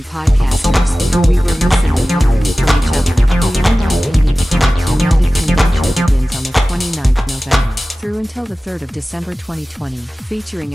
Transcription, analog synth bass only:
0.27 0.57 F1 medium
0.64 0.93 F1 medium
1.00 1.16 F1 medium
1.24 1.53 F1 medium
1.61 1.90 F1 medium
1.96 2.05 F1 medium
2.21 2.50 F1 loud
2.58 2.87 F1 loud
2.93 3.09 F1 medium
3.17 3.47 F1 medium
3.55 3.83 F1 medium
3.90 3.98 F1 medium
4.14 4.44 F1 medium
4.51 4.80 F1 loud
4.87 5.03 F1 medium
5.11 5.40 F1 medium
5.48 5.77 F1 medium
5.83 5.92 F1 loud

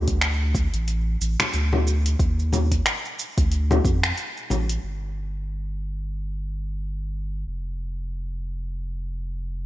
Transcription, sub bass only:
0.00 0.68 D2 loud
0.74 1.16 A1 loud
1.21 1.36 A1 medium
1.54 2.16 D2 medium
2.20 2.81 D#2 medium
3.38 3.80 D2 loud
3.85 4.12 F2 loud
4.50 4.78 A1 loud
4.83 7.45 G1 medium
7.47 9.65 F1 medium

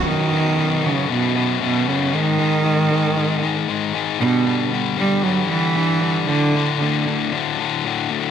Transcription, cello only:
0.07 0.87 D#3 loud
0.86 1.10 C#3 loud
1.11 1.59 B2 loud
1.63 1.89 B2 loud
1.88 2.15 C#3 loud
2.14 3.95 D#3 loud
4.20 4.68 B2 loud
4.99 5.24 G3 loud
5.23 5.47 F#3 loud
5.48 6.23 E3 loud
6.26 6.75 D3 loud
6.78 7.53 D3 medium

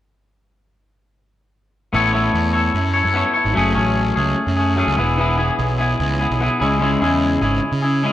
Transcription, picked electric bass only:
1.94 2.28 A1 medium
2.34 2.69 E2 medium
2.74 3.00 F#2 medium
3.04 3.22 F#2 medium
3.45 3.54 G#1 medium
3.56 3.74 F#1 medium
3.76 4.11 A1 medium
4.16 4.34 C#2 medium
4.47 4.82 F#2 medium
4.87 4.96 C#2 medium
4.97 5.49 E1 medium
5.59 5.94 B1 medium
6.00 6.26 C#2 medium
6.31 6.48 B1 medium
6.61 6.96 C#2 medium
7.02 7.36 E2 medium
7.41 7.59 G#1 medium
7.72 8.07 C#3 medium

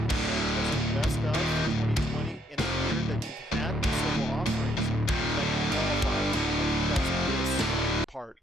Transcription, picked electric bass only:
0.10 0.68 D1 medium
0.73 1.02 D1 medium
1.04 1.33 D1 medium
1.34 1.63 D#1 loud
1.65 1.94 D1 medium
1.97 2.26 D1 medium
2.58 2.88 F1 loud
2.89 3.18 D1 medium
3.52 3.81 D1 medium
3.84 4.13 D1 loud
4.14 4.43 D1 medium
4.46 4.75 D1 medium
4.77 5.06 D1 medium
5.09 5.38 D#1 loud
5.40 5.69 D1 loud
5.71 6.30 G1 loud
6.34 6.92 D1 loud
6.96 7.25 F1 medium
7.28 7.57 C2 loud
7.59 8.04 D1 medium

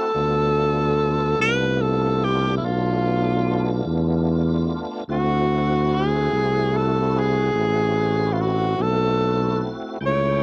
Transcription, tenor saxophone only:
0.00 1.40 A4 medium
1.41 1.83 B4 loud
1.82 2.25 A4 medium
2.24 2.56 G4 medium
2.57 2.67 E4 medium
2.65 3.87 F4 medium
5.11 5.95 F#4 medium
5.94 6.79 G#4 medium
6.77 7.20 A4 medium
7.19 8.34 G#4 medium
8.33 8.43 F4 medium
8.42 8.83 F#4 medium
8.82 9.73 A4 medium
10.06 10.42 C#5 medium

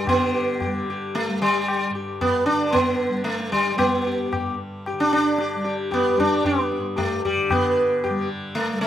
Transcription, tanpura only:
0.00 1.89 G2 soft
0.00 2.48 D3 medium
0.00 0.66 G3 medium
0.66 1.28 G3 soft
1.28 3.09 G3 medium
1.89 4.31 G2 medium
2.48 4.92 D3 medium
3.09 3.72 G3 medium
3.72 5.55 G3 medium
4.32 6.77 G2 medium
4.93 7.36 D3 medium
5.55 6.16 G3 soft
6.16 8.09 G3 medium
6.77 8.87 G2 medium
7.36 7.49 D3 medium
7.49 8.87 D3 medium
8.09 8.71 G3 medium
8.71 8.87 G3 medium

